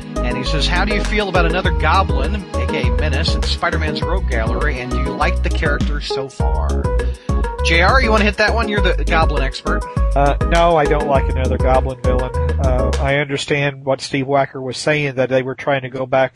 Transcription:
Already playing: D#3 G#3 B3 G#4
0.01 shaker
0.16 G#1 D#4 G#4 D#5, closed hi-hat, high bongo, low bongo, shaker
0.31 G#3 B3 D#4 G#4 B4, shaker
0.46 G#1 C#5, shaker
0.61 shaker
0.75 D#4 G#4, closed hi-hat, shaker
0.90 F#1 G#3 B3 D#4 G#4 D#5, cross-stick, shaker
1.05 clap, shaker
1.20 shaker
1.35 G#1 D#4 G#4, kick, cross-stick, closed hi-hat, high bongo, low bongo, shaker
1.50 G#3 B3 D#4 G#4, cross-stick, shaker
1.65 D#2 A#3 A#4, kick, shaker
1.80 shaker
1.94 D#4 G#4, closed hi-hat, shaker
2.09 C#2 G#3 A#3 D#4 G#4 B4, kick, high bongo, shaker
2.24 cross-stick, shaker
2.39 shaker
2.54 D#2 D#4 G#4 C#5, closed hi-hat, high bongo, low bongo, shaker
2.68 G#3 A#3 D#4 G#4 A#4, cross-stick, shaker
2.83 D#2 B4, kick, shaker
2.98 cross-stick, shaker
3.13 D#4 G#4, closed hi-hat, shaker
3.28 C#2 G#3 A#3 D#4 G#4 C#5, kick, shaker
3.43 cross-stick, clap, shaker
3.58 shaker
3.72 D#2 D#4 G#4, cross-stick, closed hi-hat, high bongo, low bongo, shaker
3.87 G#3 A#3 D#4 A#4, shaker
4.02 B1 F#3 B3 F#4 B4, kick, shaker
4.17 shaker
4.32 D#4 F#4, closed hi-hat, shaker
4.47 A#1 F#3 B3 D#4 F#4 C#5, kick, high bongo, shaker
4.61 cross-stick, shaker
4.76 shaker
4.91 B1 D#4 F#4 D#5, closed hi-hat, high bongo, low bongo, shaker
5.06 F#3 B3 D#4 G#4 B4, shaker
5.21 B1 C#5, shaker
5.36 shaker
5.51 D#4 G#4, closed hi-hat, shaker
5.65 A#1 F#3 B3 D#4 F#4 D#5, kick, cross-stick, high bongo, shaker
5.80 kick, snare
6.10 G#4
6.40 C#2 A#4, kick, shaker
6.55 shaker
6.69 G#3 C#4 F4 G#4, closed hi-hat, shaker
6.84 B1 B4, kick, high bongo, shaker
6.99 cross-stick, high bongo, shaker
7.14 shaker
7.29 C#2 G#3 C#4 F4 G#4 C#5, kick, closed hi-hat, low bongo, shaker
7.44 A#4, cross-stick, shaker
7.58 C#2 B4, shaker
7.74 cross-stick, shaker
7.88 F4 G#4, kick, closed hi-hat, shaker
8.03 B1 G#3 C#4 F4 G#4 C#5, high bongo, shaker
8.18 cross-stick, clap, shaker
8.33 shaker
8.48 C#2 F4 G#4, cross-stick, closed hi-hat, high bongo, low bongo, shaker
8.63 G#3 C#4 F4 G#4, shaker
8.77 G#1 B4, kick, shaker
8.92 shaker
9.07 G#3 B3 D#4 G#4, closed hi-hat, shaker
9.22 F#1 C#5, kick, high bongo, shaker
9.37 cross-stick, high bongo, shaker
9.52 shaker
9.66 G#1 G#3 B3 D#4 G#4 D#5, closed hi-hat, low bongo, shaker
9.81 B4, shaker
9.97 G#1 C#5, kick, shaker
10.11 shaker
10.26 D#4 G#4, closed hi-hat, shaker
10.41 F#1 G#3 B3 D#4 G#4 D#5, kick, cross-stick, high bongo, shaker
10.56 clap, shaker
10.70 shaker
10.85 G#1 D#4 G#4, cross-stick, closed hi-hat, high bongo, low bongo, shaker
11.00 G#3 B3 D#4 G#4, cross-stick, shaker
11.15 D#2 A#4, kick, shaker
11.30 shaker
11.45 G#3 A#3 D#4 G#4, closed hi-hat, shaker
11.60 C#2 B4, kick, high bongo, shaker
11.74 cross-stick, high bongo, shaker
11.89 shaker
12.04 D#2 G#3 A#3 D#4 G#4 C#5, kick, closed hi-hat, low bongo, shaker
12.19 A#4, cross-stick, shaker
12.34 D#2 B4, shaker
12.49 cross-stick, shaker
12.64 D#4 G#4, kick, closed hi-hat, shaker
12.78 C#2 G#3 A#3 D#4 G#4 C#5, high bongo, shaker
12.93 cross-stick, clap, shaker
13.08 shaker

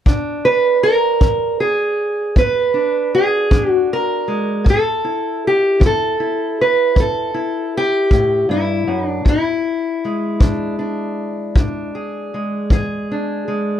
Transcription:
0.06 E2 D4, kick
0.45 B4
0.83 A#4
1.21 E3, kick
1.60 G#4
2.36 E2 B4, kick
2.74 D4
3.15 G#4
3.51 E3 D4, kick
3.71 F#4
3.93 A#4
4.28 G#3
4.64 A2, kick
4.70 A4
5.04 E4
5.47 G4
5.80 E3, kick
5.86 A4
6.20 E4
6.61 B4
6.95 A2, kick
7.00 A4
7.34 E4
7.77 G4
8.11 A2, kick
8.49 G2 E4
8.87 F#2
9.07 D4
9.25 E2 E4, kick
10.05 G#3
10.40 E3 D4, kick
10.79 D4
11.56 E2 D4, kick
11.95 G#4
12.34 G#3
12.70 E3 G#4, kick
13.11 D4
13.48 G#3

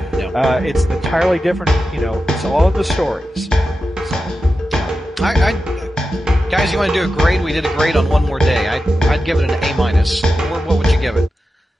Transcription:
0.13 cowbell, djembe slap, djembe tone
0.28 cowbell, djembe slap, high conga
0.43 bombo rim, high conga, djembe tone, low conga
0.59 bombo rim, cowbell, high conga, djembe tone
0.75 bombo low, djembe slap, djembe tone, djembe bass
0.90 bombo rim, cowbell, djembe tone
1.04 bombo rim, djembe tone, low conga
1.20 cowbell, djembe slap, high conga
1.37 cowbell
1.51 high conga, djembe tone
1.66 bombo rim, bombo low, cowbell, djembe slap, low conga, djembe bass, shekere
1.98 cowbell, djembe tone
2.13 cowbell, djembe slap, djembe tone, high conga
2.29 bombo rim, djembe slap, low conga, shekere
2.44 cowbell, high conga, djembe tone, shekere
2.59 bombo rim, bombo low, djembe slap, djembe tone, djembe bass
2.75 cowbell, djembe tone
2.90 bombo rim, djembe slap, djembe tone, low conga, shekere
3.06 cowbell, djembe slap
3.21 cowbell
3.36 high conga, shekere
3.51 bombo rim, bombo low, cowbell, djembe slap, low conga, djembe bass, shekere
3.67 djembe tone
3.81 cowbell, djembe tone
3.96 cowbell, djembe slap, high conga
4.11 bombo rim, djembe slap, low conga, shekere
4.27 cowbell, high conga, djembe tone, shekere
4.42 bombo rim, bombo low, djembe slap, djembe tone, djembe bass
4.59 cowbell
4.73 bombo rim, djembe slap, low conga, shekere
4.74 djembe slap, djembe tone
4.89 cowbell, djembe slap
5.05 cowbell
5.19 djembe tone, high conga
5.21 djembe tone, shekere
5.35 bombo rim, bombo low, cowbell, djembe slap, djembe bass, low conga, shekere
5.50 djembe slap
5.66 cowbell, djembe slap, djembe tone
5.82 cowbell, djembe slap, high conga
5.97 bombo rim, low conga, shekere
6.12 cowbell, high conga, djembe tone, shekere
6.27 bombo low, djembe slap, djembe bass
6.43 cowbell
6.58 bombo rim, djembe slap, djembe tone, low conga, shekere
6.73 cowbell, djembe slap, djembe tone
6.88 cowbell, djembe slap
7.04 djembe tone, high conga, shekere
7.19 bombo rim, bombo low, cowbell, djembe slap, high conga, low conga, djembe bass, shekere
7.34 djembe tone
7.49 bombo rim, cowbell, djembe slap, high conga, djembe tone, shekere
7.64 cowbell, djembe slap, shekere
7.79 bombo rim, djembe slap, low conga, shekere
7.94 cowbell, high conga, djembe tone, djembe bass
8.10 bombo rim, bombo low, djembe slap, high conga, djembe tone, djembe bass
8.26 bombo rim, cowbell, djembe slap, high conga
8.40 bombo rim, djembe tone, low conga, djembe bass, shekere
8.56 cowbell, djembe slap, shekere
8.72 cowbell, djembe slap
8.86 high conga, djembe bass
9.02 bombo rim, bombo low, cowbell, djembe slap, djembe tone, low conga, djembe bass, shekere
9.33 djembe tone, djembe bass
9.48 cowbell, djembe slap, high conga
9.62 bombo rim, djembe slap, low conga, shekere
9.78 cowbell, high conga, djembe tone, djembe bass
9.93 bombo rim, bombo low, djembe slap, djembe tone, djembe bass
10.09 cowbell
10.23 bombo rim, djembe slap, djembe tone, low conga, djembe bass, shekere
10.39 cowbell, djembe slap
10.55 cowbell, djembe slap
10.69 high conga, djembe bass, shekere
10.84 bombo rim, bombo low, cowbell, djembe slap, djembe tone, low conga, djembe bass, shekere
11.16 cowbell, djembe tone, djembe bass

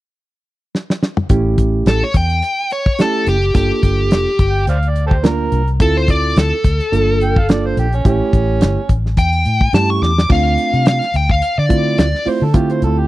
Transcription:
0.75 snare
0.90 snare
1.03 snare
1.17 mid tom
1.29 A1 A3 C#4 E4 G4, kick, closed hi-hat
1.58 kick, closed hi-hat
1.86 A1 A4, snare, closed hi-hat
2.04 C#5
2.14 E2 G5, kick, closed hi-hat
2.30 closed hi-hat
2.42 closed hi-hat
2.70 C#5, closed hi-hat
2.86 kick
2.99 A3 C#4 E4 G4 A4, snare, closed hi-hat
3.27 F#1 G4, closed hi-hat
3.42 closed hi-hat
3.54 G1 A#3 D4 F4 G4 A4, kick, closed hi-hat
3.83 G1, kick, closed hi-hat
4.11 F1, snare, closed hi-hat
4.39 G1, kick, closed hi-hat
4.50 G5
4.67 D2 C5 D5 F5, closed hi-hat
4.83 closed hi-hat
4.89 D5
4.96 closed hi-hat
5.07 G4 A4 C5, kick
5.23 A#3 D4 F4 A#4, snare, closed hi-hat
5.52 C2, closed hi-hat
5.68 closed hi-hat
5.80 D2 C4 E4 F4 A4, kick, closed hi-hat
5.97 C5
6.08 D5, kick, closed hi-hat
6.36 D2 A4, snare, closed hi-hat
6.64 D2, kick, closed hi-hat
6.80 closed hi-hat
6.92 G1 A#3 D4 F4 A4, closed hi-hat
7.21 G5, closed hi-hat
7.36 F5, kick
7.49 A#3 D4 F4 A4 D5, snare, closed hi-hat
7.66 C5
7.77 A#1 G4, closed hi-hat
7.93 C#4, closed hi-hat
8.05 A1 A3 C#4 E4 G4, kick, closed hi-hat
8.33 A1, kick, closed hi-hat
8.61 G1, snare, closed hi-hat
8.89 A1, kick, closed hi-hat
9.06 snare
9.17 E2 G5, kick, closed hi-hat
9.33 closed hi-hat
9.45 A2, closed hi-hat
9.61 kick
9.73 G2 A3 C#4 E4 G4 A5, snare, closed hi-hat
9.90 C#6
10.02 E2 D6, snare
10.18 snare
10.29 D2 A3 C4 D4 F4 F5, kick, crash
10.58 closed hi-hat
10.74 C3, closed hi-hat
10.86 F5, snare, closed hi-hat
11.02 snare, closed hi-hat
11.14 D2 G5, closed hi-hat
11.29 F5, kick
11.42 closed hi-hat
11.58 D3 D5
11.69 A3 C4 E4 F4, kick, closed hi-hat
11.98 D2 D5, snare, closed hi-hat
12.15 snare
12.26 A3 C4 E4 F4 C5, muted fingered electric bass stroke, open hi-hat
12.42 D3 A4
12.54 A3 C4 E4 F4 G4, kick, closed hi-hat
12.70 C5, closed hi-hat
12.82 D2 A4, closed hi-hat
12.99 G4

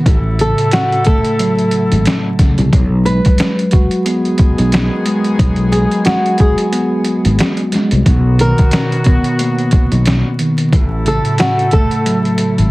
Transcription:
0.06 A1 A2 F#3 A3 E4 A4, kick, closed hi-hat
0.39 C#3 A4, closed hi-hat
0.58 closed hi-hat
0.71 F#4, snare, closed hi-hat
0.92 closed hi-hat
1.04 A3 A4, kick, closed hi-hat
1.24 closed hi-hat
1.39 F#3, closed hi-hat
1.59 closed hi-hat
1.71 closed hi-hat
1.92 G#1, closed hi-hat
2.06 snare, closed hi-hat
2.39 C#3, kick, snare, closed hi-hat
2.58 C2, closed hi-hat
2.73 B1 F#3, kick, closed hi-hat
3.05 B4, closed hi-hat
3.25 kick, closed hi-hat
3.38 snare, closed hi-hat
3.59 closed hi-hat
3.71 F#4, kick, closed hi-hat
3.91 closed hi-hat
4.04 D#3 G#3 B3 G#4, closed hi-hat
4.25 closed hi-hat
4.38 kick, closed hi-hat
4.58 B1, closed hi-hat
4.72 snare, closed hi-hat
5.05 G#3, closed hi-hat
5.24 closed hi-hat
5.39 B1 F#3, kick, closed hi-hat
5.56 closed hi-hat
5.72 G#3 G#4, closed hi-hat
5.91 closed hi-hat
6.05 F#4, snare, closed hi-hat
6.26 closed hi-hat
6.38 F#4 G#4, kick, closed hi-hat
6.58 closed hi-hat
6.72 B3, closed hi-hat
7.05 closed hi-hat
7.25 G#1, closed hi-hat
7.39 snare, closed hi-hat
7.57 closed hi-hat
7.72 G#3, snare, closed hi-hat
7.91 C2, closed hi-hat
8.05 B1 B2 D#3 F#3 B3 F#4, kick, closed hi-hat
8.39 A#4, closed hi-hat
8.58 kick, closed hi-hat
8.71 snare, closed hi-hat
8.92 closed hi-hat
9.04 B3, kick, closed hi-hat
9.24 closed hi-hat
9.39 A#3, closed hi-hat
9.58 closed hi-hat
9.71 kick, closed hi-hat
9.92 B1, closed hi-hat
10.05 snare, closed hi-hat
10.39 D#3, closed hi-hat
10.58 closed hi-hat
10.73 A1 A2 F#3 A3 E4 A4, kick, closed hi-hat
11.06 C#3 A4, closed hi-hat
11.25 closed hi-hat
11.38 F#4, snare, closed hi-hat
11.59 closed hi-hat
11.71 A3 A4, kick, closed hi-hat
11.91 closed hi-hat
12.06 F#3, closed hi-hat
12.25 closed hi-hat
12.38 closed hi-hat
12.58 G#1, closed hi-hat

